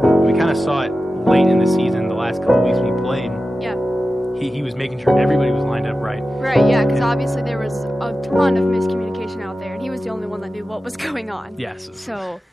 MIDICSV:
0, 0, Header, 1, 2, 480
1, 0, Start_track
1, 0, Key_signature, 6, "major"
1, 0, Tempo, 814111
1, 24, Time_signature, 6, 3, 24, 8
1, 1464, Tempo, 839161
1, 2424, Tempo, 902256
1, 2904, Tempo, 972447
1, 3384, Tempo, 1073345
1, 3864, Tempo, 1219512
1, 4344, Tempo, 1310044
1, 5762, End_track
2, 0, Start_track
2, 0, Title_t, "Upright piano"
2, 0, Program_c, 0, 0
2, 0, Control_c, 0, 64, 127
2, 15, Note_on_c, 0, 64, 60
2, 16, Note_on_c, 0, 30, 60
2, 17, Note_on_c, 0, 42, 62
2, 19, Note_on_c, 0, 68, 58
2, 19, Note_on_c, 0, 70, 54
2, 22, Note_on_c, 0, 75, 55
2, 24, Note_on_c, 0, 78, 68
2, 30, Control_c, 0, 64, 0
2, 124, Control_c, 0, 64, 127
2, 716, Note_off_c, 0, 30, 0
2, 717, Note_off_c, 0, 42, 0
2, 735, Note_off_c, 0, 64, 0
2, 739, Note_off_c, 0, 70, 0
2, 741, Note_off_c, 0, 68, 0
2, 743, Note_off_c, 0, 75, 0
2, 743, Note_off_c, 0, 78, 0
2, 744, Note_on_c, 0, 64, 65
2, 746, Note_on_c, 0, 30, 60
2, 746, Note_on_c, 0, 42, 60
2, 748, Note_on_c, 0, 66, 57
2, 748, Note_on_c, 0, 70, 59
2, 750, Control_c, 0, 64, 0
2, 751, Note_on_c, 0, 73, 61
2, 752, Note_on_c, 0, 78, 68
2, 854, Control_c, 0, 64, 127
2, 1442, Note_off_c, 0, 30, 0
2, 1442, Note_off_c, 0, 42, 0
2, 1453, Note_off_c, 0, 66, 0
2, 1453, Note_off_c, 0, 70, 0
2, 1453, Note_on_c, 0, 61, 64
2, 1462, Note_on_c, 0, 66, 54
2, 1462, Note_on_c, 0, 70, 54
2, 1464, Note_off_c, 0, 64, 0
2, 1464, Note_on_c, 0, 35, 59
2, 1466, Note_on_c, 0, 47, 58
2, 1468, Note_off_c, 0, 73, 0
2, 1468, Note_off_c, 0, 78, 0
2, 1469, Note_on_c, 0, 71, 58
2, 1472, Control_c, 0, 64, 0
2, 1472, Note_on_c, 0, 75, 68
2, 1560, Control_c, 0, 64, 127
2, 2878, Note_off_c, 0, 61, 0
2, 2882, Note_off_c, 0, 66, 0
2, 2882, Note_off_c, 0, 70, 0
2, 2883, Note_off_c, 0, 35, 0
2, 2884, Note_off_c, 0, 47, 0
2, 2885, Note_off_c, 0, 71, 0
2, 2887, Note_off_c, 0, 75, 0
2, 2904, Note_on_c, 0, 61, 54
2, 2905, Note_on_c, 0, 37, 53
2, 2906, Note_on_c, 0, 49, 54
2, 2906, Note_on_c, 0, 66, 56
2, 2907, Note_on_c, 0, 68, 51
2, 2907, Note_on_c, 0, 71, 50
2, 2911, Control_c, 0, 64, 0
2, 2911, Note_on_c, 0, 78, 68
2, 2995, Control_c, 0, 64, 127
2, 3601, Note_off_c, 0, 37, 0
2, 3601, Note_off_c, 0, 49, 0
2, 3607, Note_off_c, 0, 66, 0
2, 3607, Note_off_c, 0, 68, 0
2, 3608, Note_off_c, 0, 61, 0
2, 3610, Note_off_c, 0, 71, 0
2, 3614, Note_on_c, 0, 66, 52
2, 3614, Note_on_c, 0, 68, 55
2, 3615, Note_on_c, 0, 37, 59
2, 3615, Note_on_c, 0, 61, 64
2, 3616, Note_on_c, 0, 49, 60
2, 3617, Note_on_c, 0, 71, 53
2, 3617, Note_on_c, 0, 75, 69
2, 3621, Note_off_c, 0, 78, 0
2, 3623, Control_c, 0, 64, 0
2, 3693, Control_c, 0, 64, 127
2, 4326, Note_off_c, 0, 61, 0
2, 4328, Note_off_c, 0, 37, 0
2, 4328, Note_off_c, 0, 49, 0
2, 4332, Note_on_c, 0, 61, 61
2, 4338, Note_off_c, 0, 66, 0
2, 4343, Note_off_c, 0, 68, 0
2, 4344, Note_off_c, 0, 71, 0
2, 4344, Note_off_c, 0, 75, 0
2, 4344, Note_on_c, 0, 42, 61
2, 4344, Note_on_c, 0, 66, 56
2, 4349, Control_c, 0, 64, 0
2, 4353, Note_on_c, 0, 70, 69
2, 4417, Control_c, 0, 64, 127
2, 5762, Note_off_c, 0, 42, 0
2, 5762, Note_off_c, 0, 61, 0
2, 5762, Note_off_c, 0, 66, 0
2, 5762, Note_off_c, 0, 70, 0
2, 5762, End_track
0, 0, End_of_file